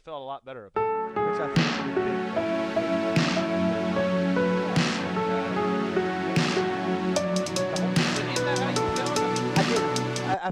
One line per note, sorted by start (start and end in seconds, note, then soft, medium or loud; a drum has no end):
0.76 7.16 F#3 medium
0.76 10.34 F#3 medium
0.76 7.12 A3 medium
0.76 7.12 C#4 medium
0.76 1.03 A4 medium
1.16 10.34 E4 medium
1.16 1.88 G#4 medium
1.28 10.34 F#4 medium
1.56 snare loud
1.96 2.23 F#4 medium
2.07 7.16 C#5 medium
2.36 2.63 E4 medium
2.76 3.28 E4 medium
3.16 snare loud
3.36 3.88 E4 medium
3.96 4.23 C#5 medium
4.36 5.08 B4 medium
4.76 snare loud
5.16 5.43 A4 medium
5.56 5.83 G#4 medium
5.96 6.48 F#4 medium
6.36 snare loud
6.56 7.08 F#4 medium
7.16 10.34 B2 medium
7.16 10.34 B3 medium
7.16 10.34 D4 medium
7.16 7.43 D5 medium
7.16 closed hi-hat medium
7.36 closed hi-hat soft
7.46 closed hi-hat soft
7.56 8.28 C#5 medium
7.56 closed hi-hat medium
7.76 closed hi-hat soft
7.96 snare loud
7.96 closed hi-hat medium
8.16 10.34 D5 medium
8.16 closed hi-hat medium
8.36 8.63 B4 medium
8.36 closed hi-hat medium
8.56 closed hi-hat soft
8.76 9.03 A4 medium
8.76 closed hi-hat medium
8.96 closed hi-hat soft
9.06 closed hi-hat soft
9.16 9.68 A4 medium
9.16 closed hi-hat medium
9.36 closed hi-hat soft
9.56 snare loud
9.56 closed hi-hat medium
9.76 10.28 A4 medium
9.76 closed hi-hat medium
9.96 closed hi-hat medium
10.16 closed hi-hat soft